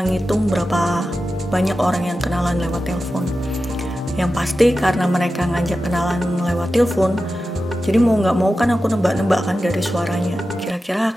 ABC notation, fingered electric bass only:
X:1
M:4/4
L:1/8
Q:"Swing 16ths" 1/4=112
K:Gm
V:1 name="Fingered electric bass" clef=bass
G,,,4 G,,,4 | C,,4 C,,3 D,,- | D,,3 z D,,4 | F,,4 F,,4 |
G,,4 G,,4 |]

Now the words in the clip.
ngitung berapa banyak orang yang kenalan lewat telepon. Yang pasti karena mereka ngajak kenalan lewat telepon jadi mau nggak mau kan aku nebak-nebak kan dari suaranya. Kira-kira